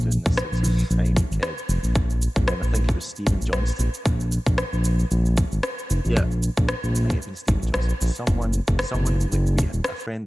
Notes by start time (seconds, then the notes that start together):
Already playing: A#1
0.00 shaker
0.12 shaker
0.26 A#1, kick, shaker
0.37 cross-stick, shaker
0.52 A#1, shaker
0.64 shaker
0.79 shaker
0.90 A#1, shaker
1.05 shaker
1.16 kick, shaker
1.31 G#1, shaker
1.43 cross-stick, shaker
1.58 shaker
1.69 F1, shaker
1.83 A#1, shaker
1.95 kick, shaker
2.10 shaker
2.22 shaker
2.36 A#1, kick, shaker
2.48 cross-stick, shaker
2.62 A#1, shaker
2.75 shaker
2.89 kick, shaker
3.01 shaker
3.16 shaker
3.27 G#1, kick, shaker
3.41 A#1, shaker
3.52 A#1, cross-stick, shaker
3.68 shaker
3.79 A#1, shaker
3.94 shaker
4.05 A#1, kick, shaker
4.20 shaker
4.32 shaker
4.46 A#1, kick, shaker
4.58 cross-stick, shaker
4.73 A#1, shaker
4.85 shaker
4.99 shaker
5.11 A#1, shaker
5.26 shaker
5.37 kick, shaker
5.52 G#1, shaker
5.63 cross-stick, shaker
5.79 shaker
5.90 F1, shaker
6.05 A#1, shaker
6.17 kick, shaker
6.31 shaker
6.43 shaker
6.57 A#1, kick, shaker
6.69 cross-stick, shaker
6.83 A#1, shaker
6.95 shaker
7.10 kick, shaker
7.22 shaker
7.37 shaker
7.48 G#1, kick, shaker
7.63 A#1, shaker
7.74 A#1, cross-stick, shaker
7.89 shaker
8.01 A#1, shaker
8.15 shaker
8.27 F#1, kick, shaker
8.42 shaker
8.53 shaker
8.68 F#1, kick, shaker
8.79 cross-stick, shaker
8.94 F#1, shaker
9.06 shaker
9.21 shaker
9.32 F#1, shaker
9.47 shaker
9.58 kick, shaker
9.73 D#1, shaker
9.84 cross-stick, shaker
10.00 shaker